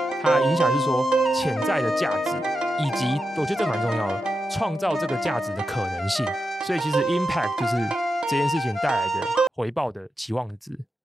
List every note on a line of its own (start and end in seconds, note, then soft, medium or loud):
0.00 0.94 F3 medium
0.00 0.11 F5 medium
0.09 0.27 G4 medium
0.09 0.24 G5 medium
0.24 1.60 C3 medium
0.24 0.58 C5 medium
0.24 0.44 C6 medium
0.42 0.59 A#5 medium
0.57 1.08 C5 medium
0.57 1.27 C6 medium
1.12 1.58 C5 medium
1.26 1.44 A#5 medium
1.43 1.58 G5 medium
1.57 3.57 D#3 medium
1.57 2.27 D#5 medium
1.62 2.08 D#4 medium
2.11 2.26 D#4 medium
2.26 2.42 F4 medium
2.26 2.41 F5 medium
2.41 2.59 G4 medium
2.41 2.57 G5 medium
2.55 2.86 F5 medium
2.61 2.91 F4 medium
2.84 2.91 A#5 medium
2.89 4.21 G3 medium
2.89 3.12 F4 medium
2.89 3.17 G5 medium
3.12 3.55 G4 medium
3.17 3.24 A#5 medium
3.22 3.58 G5 medium
3.56 3.72 F4 medium
3.56 3.68 F5 medium
3.66 3.71 D#5 medium
3.66 3.90 F5 medium
3.73 3.91 F4 medium
3.89 4.07 D#4 medium
3.89 4.08 D#5 medium
4.06 4.24 F4 medium
4.06 4.23 F5 medium
4.22 6.28 G3 medium
4.22 5.23 G4 medium
4.22 4.68 G5 medium
4.91 5.07 D#4 medium
4.91 5.09 D#5 medium
5.09 5.25 F4 medium
5.09 5.30 F5 medium
5.25 5.58 D#4 medium
5.25 5.64 D#5 medium
5.59 6.24 G4 medium
5.59 6.00 G5 medium
5.99 6.17 F5 medium
6.16 6.31 D#5 medium
6.27 6.59 G4 medium
6.32 6.62 G5 medium
6.61 6.77 G4 medium
6.67 6.82 G5 medium
6.78 6.93 A#4 medium
6.78 7.01 A#5 medium
6.93 7.40 C5 medium
7.00 7.63 C6 medium
7.43 7.58 G4 medium
7.58 7.90 F4 medium
7.58 7.79 F5 medium
7.78 7.97 G5 medium
7.91 8.23 F4 medium
7.95 8.25 F5 medium
8.23 8.85 A#4 medium
8.23 8.58 A#5 loud
8.57 8.74 G5 medium
8.75 8.92 F5 medium
8.89 9.20 A#4 medium
8.89 9.23 A#5 loud
9.22 9.37 A#4 medium
9.22 9.37 A#5 medium
9.36 9.47 C5 medium
9.36 9.43 D#6 medium
9.41 9.47 C6 medium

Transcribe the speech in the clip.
它的影响是说潜在的价值，以及我觉得这蛮重要的，创造这个价值的可能性。所以其实 impact 就是这件事情带来的回报的期望值。